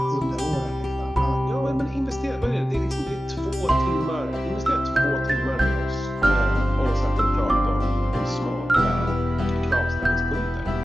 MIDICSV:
0, 0, Header, 1, 7, 480
1, 0, Start_track
1, 0, Key_signature, 0, "major"
1, 0, Tempo, 632911
1, 881, Time_signature, 4, 2, 24, 8
1, 8217, End_track
2, 0, Start_track
2, 0, Title_t, "Celesta"
2, 0, Program_c, 0, 8
2, 0, Note_on_c, 0, 83, 89
2, 872, Note_off_c, 0, 83, 0
2, 881, Note_on_c, 0, 83, 72
2, 2292, Note_off_c, 0, 83, 0
2, 2797, Note_on_c, 0, 84, 99
2, 3249, Note_off_c, 0, 84, 0
2, 3535, Note_on_c, 0, 88, 80
2, 3752, Note_off_c, 0, 88, 0
2, 3763, Note_on_c, 0, 91, 106
2, 4010, Note_off_c, 0, 91, 0
2, 4016, Note_on_c, 0, 93, 86
2, 4241, Note_on_c, 0, 91, 87
2, 4256, Note_off_c, 0, 93, 0
2, 4725, Note_on_c, 0, 89, 93
2, 4736, Note_off_c, 0, 91, 0
2, 5413, Note_off_c, 0, 89, 0
2, 5454, Note_on_c, 0, 88, 79
2, 5687, Note_on_c, 0, 86, 75
2, 5695, Note_off_c, 0, 88, 0
2, 6373, Note_off_c, 0, 86, 0
2, 6597, Note_on_c, 0, 89, 87
2, 6631, Note_on_c, 0, 88, 101
2, 6645, Note_off_c, 0, 89, 0
2, 7086, Note_off_c, 0, 88, 0
2, 7373, Note_on_c, 0, 91, 89
2, 7614, Note_off_c, 0, 91, 0
2, 7624, Note_on_c, 0, 91, 94
2, 8217, Note_off_c, 0, 91, 0
2, 8217, End_track
3, 0, Start_track
3, 0, Title_t, "Brass ensemble"
3, 0, Program_c, 1, 61
3, 2808, Note_on_c, 1, 76, 66
3, 2809, Note_on_c, 1, 67, 71
3, 2809, Note_on_c, 1, 84, 80
3, 2813, Note_on_c, 1, 72, 68
3, 4705, Note_off_c, 1, 76, 0
3, 4708, Note_off_c, 1, 72, 0
3, 4735, Note_on_c, 1, 74, 64
3, 4740, Note_on_c, 1, 77, 68
3, 6614, Note_off_c, 1, 84, 0
3, 6628, Note_off_c, 1, 74, 0
3, 6631, Note_off_c, 1, 77, 0
3, 6650, Note_on_c, 1, 71, 71
3, 6650, Note_on_c, 1, 83, 80
3, 6654, Note_on_c, 1, 76, 71
3, 8217, Note_off_c, 1, 67, 0
3, 8217, Note_off_c, 1, 71, 0
3, 8217, Note_off_c, 1, 76, 0
3, 8217, Note_off_c, 1, 83, 0
3, 8217, End_track
4, 0, Start_track
4, 0, Title_t, "Grand piano"
4, 0, Program_c, 2, 0
4, 2795, Note_on_c, 2, 60, 75
4, 2799, Note_on_c, 2, 64, 67
4, 2800, Note_on_c, 2, 36, 60
4, 2802, Note_on_c, 2, 48, 60
4, 2803, Note_on_c, 2, 67, 68
4, 2809, Note_on_c, 2, 76, 81
4, 2968, Control_c, 2, 64, 127
4, 3168, Note_off_c, 2, 60, 0
4, 3170, Note_off_c, 2, 64, 0
4, 3172, Note_off_c, 2, 67, 0
4, 3175, Note_off_c, 2, 76, 0
4, 3279, Note_on_c, 2, 60, 65
4, 3283, Note_on_c, 2, 64, 59
4, 3289, Note_on_c, 2, 67, 58
4, 3290, Note_on_c, 2, 76, 72
4, 3650, Note_off_c, 2, 60, 0
4, 3652, Note_off_c, 2, 64, 0
4, 3655, Note_off_c, 2, 67, 0
4, 3656, Note_off_c, 2, 76, 0
4, 3755, Note_on_c, 2, 60, 70
4, 3757, Note_on_c, 2, 64, 62
4, 3761, Note_on_c, 2, 67, 67
4, 3767, Note_on_c, 2, 76, 77
4, 4128, Note_off_c, 2, 60, 0
4, 4129, Note_off_c, 2, 64, 0
4, 4131, Note_off_c, 2, 67, 0
4, 4134, Note_off_c, 2, 76, 0
4, 4237, Note_on_c, 2, 60, 76
4, 4237, Note_on_c, 2, 64, 68
4, 4243, Note_on_c, 2, 67, 66
4, 4246, Note_on_c, 2, 76, 70
4, 4609, Note_off_c, 2, 60, 0
4, 4609, Note_off_c, 2, 64, 0
4, 4612, Note_off_c, 2, 67, 0
4, 4613, Note_off_c, 2, 76, 0
4, 4690, Note_off_c, 2, 36, 0
4, 4691, Note_off_c, 2, 48, 0
4, 4714, Note_on_c, 2, 60, 66
4, 4716, Note_on_c, 2, 43, 68
4, 4716, Note_on_c, 2, 67, 67
4, 4717, Note_on_c, 2, 65, 67
4, 4718, Note_on_c, 2, 31, 62
4, 4723, Note_on_c, 2, 74, 79
4, 4729, Control_c, 2, 64, 0
4, 4883, Control_c, 2, 64, 127
4, 5087, Note_off_c, 2, 60, 0
4, 5088, Note_off_c, 2, 67, 0
4, 5089, Note_off_c, 2, 65, 0
4, 5092, Note_off_c, 2, 74, 0
4, 5190, Note_on_c, 2, 60, 65
4, 5190, Note_on_c, 2, 65, 63
4, 5195, Note_on_c, 2, 67, 58
4, 5198, Note_on_c, 2, 74, 72
4, 5565, Note_off_c, 2, 60, 0
4, 5565, Note_off_c, 2, 65, 0
4, 5568, Note_off_c, 2, 67, 0
4, 5569, Note_off_c, 2, 74, 0
4, 5672, Note_on_c, 2, 60, 73
4, 5676, Note_on_c, 2, 65, 65
4, 5678, Note_on_c, 2, 67, 62
4, 5685, Note_on_c, 2, 74, 88
4, 6046, Note_off_c, 2, 60, 0
4, 6048, Note_off_c, 2, 65, 0
4, 6049, Note_off_c, 2, 67, 0
4, 6053, Note_off_c, 2, 74, 0
4, 6165, Note_on_c, 2, 60, 69
4, 6166, Note_on_c, 2, 65, 64
4, 6172, Note_on_c, 2, 67, 69
4, 6175, Note_on_c, 2, 74, 74
4, 6533, Note_off_c, 2, 60, 0
4, 6533, Note_off_c, 2, 65, 0
4, 6536, Note_off_c, 2, 67, 0
4, 6537, Note_off_c, 2, 74, 0
4, 6608, Note_off_c, 2, 43, 0
4, 6609, Note_off_c, 2, 31, 0
4, 6641, Note_on_c, 2, 59, 74
4, 6644, Note_on_c, 2, 64, 70
4, 6646, Note_on_c, 2, 40, 68
4, 6646, Note_on_c, 2, 52, 62
4, 6647, Note_on_c, 2, 67, 66
4, 6650, Note_on_c, 2, 76, 84
4, 6651, Control_c, 2, 64, 0
4, 6797, Control_c, 2, 64, 127
4, 7010, Note_off_c, 2, 59, 0
4, 7012, Note_off_c, 2, 64, 0
4, 7014, Note_off_c, 2, 67, 0
4, 7015, Note_off_c, 2, 76, 0
4, 7121, Note_on_c, 2, 59, 66
4, 7123, Note_on_c, 2, 64, 60
4, 7125, Note_on_c, 2, 67, 65
4, 7127, Note_on_c, 2, 76, 72
4, 7490, Note_off_c, 2, 59, 0
4, 7492, Note_off_c, 2, 64, 0
4, 7493, Note_off_c, 2, 67, 0
4, 7494, Note_off_c, 2, 76, 0
4, 7599, Note_on_c, 2, 59, 69
4, 7602, Note_on_c, 2, 64, 62
4, 7605, Note_on_c, 2, 67, 65
4, 7608, Note_on_c, 2, 76, 80
4, 7969, Note_off_c, 2, 59, 0
4, 7971, Note_off_c, 2, 64, 0
4, 7973, Note_off_c, 2, 67, 0
4, 7974, Note_off_c, 2, 76, 0
4, 8081, Note_on_c, 2, 59, 66
4, 8084, Note_on_c, 2, 64, 69
4, 8084, Note_on_c, 2, 67, 65
4, 8092, Note_on_c, 2, 76, 73
4, 8217, Note_off_c, 2, 40, 0
4, 8217, Note_off_c, 2, 52, 0
4, 8217, Note_off_c, 2, 59, 0
4, 8217, Note_off_c, 2, 64, 0
4, 8217, Note_off_c, 2, 67, 0
4, 8217, Note_off_c, 2, 76, 0
4, 8217, End_track
5, 0, Start_track
5, 0, Title_t, "Steel-string acoustic guitar"
5, 0, Program_c, 3, 25
5, 0, Note_on_c, 3, 48, 52
5, 0, Note_on_c, 3, 55, 56
5, 0, Note_on_c, 3, 67, 55
5, 159, Note_off_c, 3, 67, 0
5, 162, Note_on_c, 3, 64, 55
5, 290, Note_off_c, 3, 64, 0
5, 290, Note_on_c, 3, 67, 47
5, 398, Note_off_c, 3, 55, 0
5, 401, Note_on_c, 3, 55, 57
5, 627, Note_off_c, 3, 67, 0
5, 636, Note_on_c, 3, 67, 60
5, 855, Note_off_c, 3, 48, 0
5, 879, Note_on_c, 3, 48, 63
5, 883, Note_off_c, 3, 67, 0
5, 886, Note_on_c, 3, 67, 55
5, 1351, Note_off_c, 3, 55, 0
5, 1360, Note_on_c, 3, 55, 61
5, 1591, Note_off_c, 3, 67, 0
5, 1600, Note_on_c, 3, 67, 56
5, 1825, Note_off_c, 3, 48, 0
5, 1834, Note_on_c, 3, 48, 55
5, 2075, Note_off_c, 3, 67, 0
5, 2078, Note_on_c, 3, 64, 57
5, 2205, Note_off_c, 3, 64, 0
5, 2205, Note_on_c, 3, 67, 44
5, 2315, Note_off_c, 3, 55, 0
5, 2324, Note_on_c, 3, 55, 55
5, 2554, Note_off_c, 3, 67, 0
5, 2557, Note_on_c, 3, 64, 57
5, 2673, Note_off_c, 3, 64, 0
5, 2673, Note_on_c, 3, 67, 44
5, 2769, Note_off_c, 3, 48, 0
5, 2797, Note_off_c, 3, 67, 0
5, 4723, Note_off_c, 3, 55, 0
5, 8217, End_track
6, 0, Start_track
6, 0, Title_t, "Twelve-string acoustic guitar"
6, 0, Program_c, 4, 25
6, 2797, Note_on_c, 4, 48, 65
6, 2799, Note_on_c, 4, 55, 63
6, 2807, Note_on_c, 4, 60, 74
6, 2810, Note_on_c, 4, 64, 72
6, 2813, Note_on_c, 4, 67, 74
6, 3027, Note_off_c, 4, 67, 0
6, 3036, Note_on_c, 4, 67, 49
6, 3039, Note_off_c, 4, 48, 0
6, 3041, Note_off_c, 4, 55, 0
6, 3043, Note_off_c, 4, 64, 0
6, 3044, Note_off_c, 4, 60, 0
6, 3052, Note_on_c, 4, 64, 44
6, 3062, Note_on_c, 4, 60, 38
6, 3279, Note_off_c, 4, 67, 0
6, 3282, Note_on_c, 4, 55, 54
6, 3284, Note_off_c, 4, 60, 0
6, 3287, Note_off_c, 4, 64, 0
6, 3294, Note_on_c, 4, 60, 54
6, 3299, Note_on_c, 4, 64, 58
6, 3306, Note_on_c, 4, 67, 64
6, 3519, Note_off_c, 4, 67, 0
6, 3522, Note_off_c, 4, 55, 0
6, 3528, Note_off_c, 4, 60, 0
6, 3528, Note_on_c, 4, 67, 49
6, 3531, Note_off_c, 4, 64, 0
6, 3542, Note_on_c, 4, 64, 42
6, 3551, Note_on_c, 4, 60, 44
6, 3999, Note_off_c, 4, 67, 0
6, 4002, Note_on_c, 4, 67, 53
6, 4003, Note_off_c, 4, 64, 0
6, 4012, Note_on_c, 4, 64, 57
6, 4016, Note_off_c, 4, 60, 0
6, 4026, Note_on_c, 4, 60, 45
6, 4242, Note_off_c, 4, 67, 0
6, 4243, Note_off_c, 4, 60, 0
6, 4246, Note_on_c, 4, 55, 57
6, 4247, Note_off_c, 4, 64, 0
6, 4252, Note_on_c, 4, 60, 52
6, 4259, Note_on_c, 4, 64, 61
6, 4267, Note_on_c, 4, 67, 68
6, 4727, Note_off_c, 4, 60, 0
6, 4728, Note_on_c, 4, 43, 64
6, 4729, Note_off_c, 4, 55, 0
6, 4730, Note_off_c, 4, 64, 0
6, 4732, Note_on_c, 4, 53, 69
6, 4733, Note_on_c, 4, 50, 67
6, 4736, Note_on_c, 4, 62, 87
6, 4738, Note_on_c, 4, 60, 76
6, 4740, Note_off_c, 4, 67, 0
6, 4743, Note_on_c, 4, 67, 71
6, 4958, Note_off_c, 4, 67, 0
6, 4964, Note_off_c, 4, 43, 0
6, 4965, Note_off_c, 4, 62, 0
6, 4967, Note_off_c, 4, 50, 0
6, 4967, Note_off_c, 4, 53, 0
6, 4967, Note_on_c, 4, 67, 53
6, 4969, Note_off_c, 4, 60, 0
6, 4974, Note_on_c, 4, 62, 49
6, 4982, Note_on_c, 4, 60, 46
6, 4989, Note_on_c, 4, 53, 41
6, 5193, Note_off_c, 4, 53, 0
6, 5201, Note_off_c, 4, 60, 0
6, 5202, Note_on_c, 4, 53, 55
6, 5204, Note_off_c, 4, 67, 0
6, 5207, Note_off_c, 4, 62, 0
6, 5210, Note_on_c, 4, 60, 58
6, 5218, Note_on_c, 4, 62, 61
6, 5224, Note_on_c, 4, 67, 67
6, 5420, Note_off_c, 4, 67, 0
6, 5429, Note_on_c, 4, 67, 49
6, 5431, Note_off_c, 4, 62, 0
6, 5438, Note_off_c, 4, 60, 0
6, 5440, Note_on_c, 4, 62, 44
6, 5441, Note_off_c, 4, 53, 0
6, 5447, Note_on_c, 4, 60, 47
6, 5454, Note_on_c, 4, 53, 39
6, 5908, Note_off_c, 4, 67, 0
6, 5917, Note_off_c, 4, 62, 0
6, 5917, Note_on_c, 4, 67, 55
6, 5924, Note_off_c, 4, 60, 0
6, 5926, Note_on_c, 4, 62, 52
6, 5928, Note_off_c, 4, 53, 0
6, 5935, Note_on_c, 4, 60, 52
6, 5942, Note_on_c, 4, 53, 50
6, 6156, Note_off_c, 4, 53, 0
6, 6159, Note_off_c, 4, 67, 0
6, 6163, Note_off_c, 4, 60, 0
6, 6164, Note_off_c, 4, 62, 0
6, 6165, Note_on_c, 4, 53, 60
6, 6172, Note_on_c, 4, 60, 63
6, 6181, Note_on_c, 4, 62, 60
6, 6185, Note_on_c, 4, 67, 61
6, 6643, Note_off_c, 4, 53, 0
6, 6646, Note_off_c, 4, 60, 0
6, 6650, Note_on_c, 4, 52, 71
6, 6651, Note_off_c, 4, 62, 0
6, 6653, Note_off_c, 4, 67, 0
6, 6657, Note_on_c, 4, 55, 68
6, 6658, Note_on_c, 4, 59, 74
6, 6665, Note_on_c, 4, 64, 74
6, 6667, Note_on_c, 4, 67, 75
6, 6871, Note_off_c, 4, 67, 0
6, 6880, Note_on_c, 4, 67, 55
6, 6881, Note_off_c, 4, 64, 0
6, 6885, Note_off_c, 4, 52, 0
6, 6889, Note_off_c, 4, 55, 0
6, 6889, Note_off_c, 4, 59, 0
6, 6890, Note_on_c, 4, 64, 45
6, 6901, Note_on_c, 4, 59, 38
6, 7114, Note_off_c, 4, 59, 0
6, 7117, Note_on_c, 4, 55, 61
6, 7120, Note_off_c, 4, 67, 0
6, 7122, Note_off_c, 4, 64, 0
6, 7123, Note_on_c, 4, 59, 59
6, 7131, Note_on_c, 4, 64, 58
6, 7139, Note_on_c, 4, 67, 62
6, 7345, Note_off_c, 4, 67, 0
6, 7354, Note_on_c, 4, 67, 46
6, 7358, Note_off_c, 4, 64, 0
6, 7359, Note_off_c, 4, 55, 0
6, 7362, Note_off_c, 4, 59, 0
6, 7367, Note_on_c, 4, 64, 44
6, 7382, Note_on_c, 4, 59, 41
6, 7829, Note_off_c, 4, 67, 0
6, 7838, Note_on_c, 4, 67, 55
6, 7846, Note_off_c, 4, 64, 0
6, 7849, Note_on_c, 4, 64, 50
6, 7852, Note_off_c, 4, 59, 0
6, 7860, Note_on_c, 4, 59, 47
6, 8079, Note_off_c, 4, 67, 0
6, 8080, Note_on_c, 4, 55, 51
6, 8082, Note_off_c, 4, 59, 0
6, 8085, Note_off_c, 4, 64, 0
6, 8091, Note_on_c, 4, 59, 49
6, 8098, Note_on_c, 4, 64, 52
6, 8104, Note_on_c, 4, 67, 61
6, 8217, Note_off_c, 4, 55, 0
6, 8217, Note_off_c, 4, 59, 0
6, 8217, Note_off_c, 4, 64, 0
6, 8217, Note_off_c, 4, 67, 0
6, 8217, End_track
7, 0, Start_track
7, 0, Title_t, "Upright bass"
7, 0, Program_c, 5, 32
7, 0, Note_on_c, 5, 48, 75
7, 149, Note_off_c, 5, 48, 0
7, 159, Note_on_c, 5, 36, 81
7, 387, Note_off_c, 5, 36, 0
7, 398, Note_on_c, 5, 36, 77
7, 855, Note_off_c, 5, 36, 0
7, 879, Note_on_c, 5, 36, 94
7, 1845, Note_on_c, 5, 48, 80
7, 1856, Note_off_c, 5, 36, 0
7, 2071, Note_off_c, 5, 48, 0
7, 2082, Note_on_c, 5, 36, 75
7, 2310, Note_off_c, 5, 36, 0
7, 2324, Note_on_c, 5, 36, 81
7, 2779, Note_off_c, 5, 36, 0
7, 2803, Note_on_c, 5, 36, 87
7, 3732, Note_off_c, 5, 36, 0
7, 3764, Note_on_c, 5, 36, 83
7, 4218, Note_off_c, 5, 36, 0
7, 4243, Note_on_c, 5, 36, 73
7, 4698, Note_off_c, 5, 36, 0
7, 4721, Note_on_c, 5, 31, 89
7, 5651, Note_off_c, 5, 31, 0
7, 5684, Note_on_c, 5, 31, 87
7, 6138, Note_off_c, 5, 31, 0
7, 6165, Note_on_c, 5, 35, 90
7, 6618, Note_off_c, 5, 35, 0
7, 6642, Note_on_c, 5, 28, 98
7, 7571, Note_off_c, 5, 28, 0
7, 7604, Note_on_c, 5, 28, 81
7, 8058, Note_off_c, 5, 28, 0
7, 8084, Note_on_c, 5, 28, 87
7, 8217, Note_off_c, 5, 28, 0
7, 8217, End_track
0, 0, End_of_file